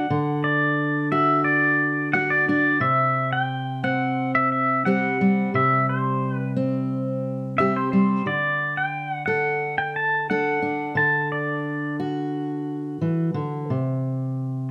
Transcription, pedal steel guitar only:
0.00 0.45 F#5 medium
0.44 1.11 D5 medium
1.12 1.43 E5 medium
1.44 2.09 D5 medium
2.13 2.29 F#5 medium
2.30 2.47 D5 medium
2.49 2.83 D5 medium
2.81 3.32 E5 medium
3.33 3.84 G5 medium
3.84 4.31 F#5 medium
4.35 4.50 E5 medium
4.52 4.83 E5 medium
4.85 5.55 F#5 medium
5.55 5.86 E5 medium
5.89 6.33 C5 medium
6.33 6.52 B4 medium
7.58 7.74 E5 medium
7.76 7.91 C5 medium
7.92 8.27 C5 medium
8.27 8.79 D5 medium
8.77 9.12 G5 medium
9.12 9.24 F#5 medium
9.26 9.78 F#5 medium
9.78 9.94 G5 medium
9.96 10.28 A5 medium
10.30 10.97 F#5 medium
10.97 11.29 A5 medium
11.32 11.96 D5 medium

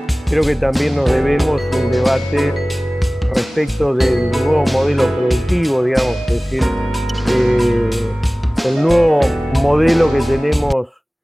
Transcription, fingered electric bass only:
0.42 0.67 E1 medium
0.75 0.99 E2 loud
1.07 1.31 E1 medium
1.40 3.18 F#1 loud
3.22 3.32 A1 medium
3.68 3.82 A1 medium
4.00 5.13 F#1 loud
5.31 5.56 F#1 loud
5.96 6.21 A1 loud
6.28 6.53 G1 medium
6.61 8.39 G#1 loud
8.44 8.54 A1 medium
8.90 9.04 G#1 loud
9.22 10.35 E1 loud
10.52 10.72 E1 loud

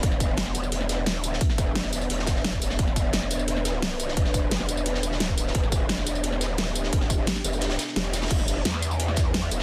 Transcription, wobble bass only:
0.03 0.99 E1 loud
0.99 1.26 D#1 loud
1.26 1.40 D1 loud
1.58 2.09 E1 loud
2.10 2.43 E1 medium
2.44 2.60 E1 loud
2.62 2.78 E1 loud
2.79 4.15 E1 loud
4.17 5.16 E1 loud
5.16 5.38 D1 loud
5.38 5.53 C1 loud
5.55 6.51 E1 loud
6.51 6.78 D#1 loud
6.78 6.91 D1 loud
6.93 7.26 E1 medium
7.44 7.78 F1 loud
7.96 8.29 E1 medium
8.31 8.64 E1 loud
8.65 9.50 E2 medium
9.51 9.62 E1 loud

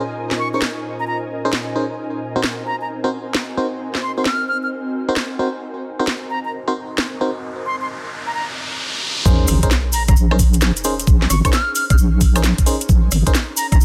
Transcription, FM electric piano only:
0.54 0.62 C#4 medium
0.54 0.62 D#4 medium
0.54 0.62 G#4 medium
0.54 0.62 A#4 medium
0.54 0.62 C5 medium
1.45 1.50 C#4 medium
1.45 1.50 D#4 medium
1.45 1.50 G#4 medium
1.45 1.50 A#4 medium
1.45 1.50 C5 loud
1.76 1.85 C#4 medium
1.76 1.85 D#4 medium
1.76 1.85 G#4 medium
1.76 1.85 A#4 medium
1.76 1.85 C5 medium
2.36 2.41 C4 medium
2.36 2.41 D#4 medium
2.36 2.41 F#4 medium
2.36 2.41 A#4 medium
2.36 2.41 C5 medium
3.04 3.09 C4 medium
3.04 3.09 D#4 medium
3.04 3.09 F#4 medium
3.04 3.09 A#4 medium
3.04 3.09 C5 medium
3.57 3.67 C4 medium
3.57 3.66 D#4 medium
3.57 3.66 F#4 medium
3.57 3.67 A#4 medium
3.57 3.67 C5 medium
4.18 4.25 C4 medium
4.18 4.25 D#4 medium
4.18 4.25 F#4 medium
4.18 4.25 A#4 medium
4.18 4.25 C5 medium
5.09 5.13 C4 medium
5.09 5.13 D#4 medium
5.09 5.13 F#4 medium
5.09 5.13 A#4 medium
5.09 5.13 C5 loud
5.39 5.48 C4 medium
5.39 5.48 D#4 medium
5.39 5.48 F#4 medium
5.39 5.48 A#4 medium
5.39 5.48 C5 medium
5.99 6.04 C4 medium
5.99 6.04 D#4 medium
5.99 6.04 F#4 medium
5.99 6.04 A#4 medium
5.99 6.04 C5 loud
6.68 6.72 C4 medium
6.68 6.72 D#4 medium
6.68 6.72 F#4 medium
6.68 6.72 A#4 medium
6.68 6.72 C5 loud
7.21 7.30 C4 medium
7.21 7.30 D#4 medium
7.21 7.30 F#4 medium
7.21 7.30 A#4 medium
7.21 7.30 C5 medium
9.25 9.57 C#4 medium
9.25 9.57 D#4 medium
9.25 9.57 G#4 medium
9.25 9.57 A#4 medium
9.25 9.57 C5 loud
9.63 9.68 C#4 medium
9.63 9.68 D#4 medium
9.63 9.68 G#4 medium
9.63 9.68 A#4 medium
9.63 9.68 C5 loud
10.31 10.36 C#4 loud
10.31 10.36 D#4 medium
10.31 10.36 G#4 medium
10.31 10.36 A#4 medium
10.31 10.36 C5 loud
10.85 10.94 C#4 medium
10.85 10.94 D#4 medium
10.85 10.94 G#4 medium
10.85 10.94 A#4 medium
10.85 10.94 C5 medium
11.45 11.53 C#4 medium
11.45 11.53 D#4 medium
11.45 11.53 G#4 medium
11.45 11.53 A#4 medium
11.45 11.53 C5 medium
12.36 12.41 C#4 loud
12.36 12.41 D#4 medium
12.36 12.41 G#4 medium
12.36 12.41 A#4 medium
12.36 12.41 C5 loud
12.66 12.76 C#4 medium
12.66 12.75 D#4 medium
12.66 12.75 G#4 medium
12.66 12.76 A#4 medium
12.66 12.75 C5 medium
13.27 13.32 C#4 medium
13.27 13.32 D#4 medium
13.27 13.32 G#4 medium
13.27 13.32 A#4 medium
13.27 13.32 C5 loud

